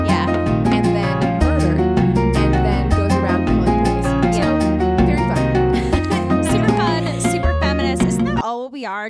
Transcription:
Already playing: F2
0.07 D#3 A3 C4 F4 C5 C6, high conga, low conga, low agogo, maracas
0.27 A3 C4 D#4 F4 D#5 D#6, high conga, maracas
0.34 low timbale
0.46 A#1 C3 D#3 A3 C4 F4, high conga, low agogo, maracas
0.64 G#3 A3 C4 F4 G#4 G#5, high conga, maracas
0.72 low timbale
0.84 F3 G#3 C#4 F4, high conga, low agogo, maracas
1.03 C#3 C#4 C#5, high conga, low agogo, maracas
1.21 F3 G#3 C#4 F4 F5, high conga, low timbale, low agogo, maracas
1.40 D#2 D#3 D#4 D#5, muted nylon-string guitar stroke, high conga, maracas
1.59 D#3 F#3 A#3 F4, high conga, low agogo, maracas
1.77 F#3 A#3 F4 F#4 F#5, high conga, maracas
1.97 C2 D#3 F#3 A#3 F4, high conga, low timbale, low agogo, maracas
2.15 F#3 A#3 F4 A#4 A#5, high conga, maracas
2.34 C3 D#3 A#3 C4 D#4 F#4 D#5, high conga, low agogo, maracas
2.53 F#3 F#4 F#5, high conga, low agogo, maracas
2.72 C3 D#3 A#3 C4 F#4, high conga, low timbale, maracas
2.91 F2 D#4 D#5 D#6, muted nylon-string guitar stroke, high conga, low agogo, maracas
3.09 D#3 A3 C4 F4 C5 C6, high conga, low conga, low agogo, maracas
3.28 A3 C4 D#4 F4 D#5 D#6, high conga, maracas
3.46 A#1 C3 D#3 A3 C4 F4, high conga, low timbale, low agogo, maracas
3.65 G#3 A3 C4 F4 G#4 G#5, high conga, maracas
3.84 F3 G#3 C#4 F4, high conga, low agogo, maracas
4.04 C#3 C#4 C#5, high conga, low agogo, maracas
4.22 F3 G#3 C#4 F4 F5, high conga, low timbale, low agogo, maracas
4.41 D#2 D#3 D#4 D#5, muted nylon-string guitar stroke, high conga, maracas
4.59 D#3 F#3 A#3 F4, high conga, low agogo, maracas
4.78 F#3 A#3 F4 F#4 F#5, high conga, maracas
4.97 C2 D#3 F#3 A#3 F4, high conga, low timbale, low agogo, maracas
5.17 F#3 A#3 A#4 A#5, high conga, maracas
5.35 C3 D#3 A#3 C4 D#4 F#4 D#5, high conga, low agogo, maracas
5.54 F#3 F#4 F#5, high conga, low agogo, maracas
5.73 C3 D#3 A#3 C4 F#4, high conga, low timbale, maracas
5.92 F2 D#4 D#5 D#6, muted nylon-string guitar stroke, high conga, high timbale, low agogo, maracas
6.11 D#3 A3 C4 F4 C5 C6, high conga, low conga, high timbale, low agogo, maracas
6.29 A3 C4 D#4 F4 D#5 D#6, high conga, low conga, low timbale, maracas
6.48 A#1 C3 D#3 A3 C4 F4, low timbale, low agogo, maracas
6.67 G#3 A3 C4 F4 G#4 G#5, high conga, low timbale, maracas
6.86 F3 G#3 C#4 F4, high conga, high timbale
7.06 high conga, high timbale
7.24 F3 G#3 C#4 F4 F5, high conga, high timbale, low timbale
7.43 D#2 C#5, muted nylon-string guitar stroke, high conga
7.61 D#3 F#3 A#3 F4 D#5, high conga, high timbale
7.80 F#3 A#3 F4, high conga
7.99 C2 D#3 F#3 A#3 F4, high conga, high timbale, low timbale
8.18 F#3 A#3 F4, high conga, high timbale
8.36 C3 D#3 A#3 C4 A#5

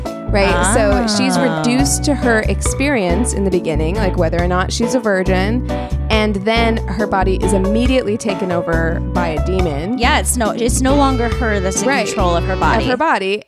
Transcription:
0.05 E3 A3 C#4 E5, closed hi-hat
0.27 A1 A2, muted clean electric guitar stroke
0.48 A1 E3 A3 C#4 E4 A4 C#5, closed hi-hat
0.71 A2, closed hi-hat
0.92 F#5, kick, cross-stick, closed hi-hat
1.14 A2 E5
1.35 E3 A3 C#4 E4 A4 C#5, open hi-hat
1.57 E5, closed hi-hat
1.78 B1 F#3 B3 D4 F#5, closed hi-hat
2.01 B2
2.22 F#3 B3 D4 F#4 B4 D5, closed hi-hat
2.43 C#2 B2, closed hi-hat
2.65 B1 B4, kick, cross-stick, closed hi-hat
2.88 B2
3.08 C#2 F#3 B3 D4 F#4 A4 B4, closed hi-hat
3.30 closed hi-hat
3.51 E3 A3 C#4, closed hi-hat
3.74 B1 A2
3.95 A1 E3 A3 C#4 E4 A4, closed hi-hat
4.17 A2, closed hi-hat
4.39 C#2, kick, cross-stick, closed hi-hat
4.61 A2
4.82 E3 A3 C#4 E4 A4 B4, closed hi-hat
5.04 closed hi-hat
5.25 B1 F#3 B3 D4, closed hi-hat
5.47 B2
5.69 F#3 B3 D4 F#4 B4 D5, closed hi-hat
5.90 C#2 B2, closed hi-hat
6.13 B1 B4, kick, cross-stick, closed hi-hat
6.34 B2
6.55 B1 F#3 B3 D4 F#4 A4 B4, closed hi-hat
6.77 closed hi-hat
6.99 E3 A3 C#4 B4, closed hi-hat
7.21 A1 A2
7.42 A1 E3 A3 C#4 E4 A4, closed hi-hat
7.64 A2 C#5, closed hi-hat
7.85 kick, cross-stick, closed hi-hat
8.07 A2
8.28 E3 A3 C#4 E4 A4 E5, cross-stick, open hi-hat
8.50 A2 C#5, closed hi-hat
8.72 B1 F#3 B3 D4 B4, closed hi-hat
8.94 B2
9.15 F#3 B3 D4 F#4 B4 D5, closed hi-hat
9.37 C#2 B2 E5, closed hi-hat
9.59 B1 F#5, kick, cross-stick, closed hi-hat
9.80 B2
10.02 C#2 F#3 B3 D4 F#4 B4, closed hi-hat
10.23 closed hi-hat
10.45 E3 A3 C#4, closed hi-hat
10.67 B1 A2
10.88 A1 E3 A3 C#4 E4 A4, closed hi-hat
11.10 A2, closed hi-hat
11.32 C#2, kick, cross-stick, closed hi-hat
11.53 A2
11.74 E3 A3 C#4 E4 G4 A4, closed hi-hat
11.97 closed hi-hat
12.19 B1 D3 F#3 B3 D4 F#4, closed hi-hat
12.40 B2
12.61 B1 F#3 B3 D4 F#4 B4, closed hi-hat
12.80 B2 E4, closed hi-hat

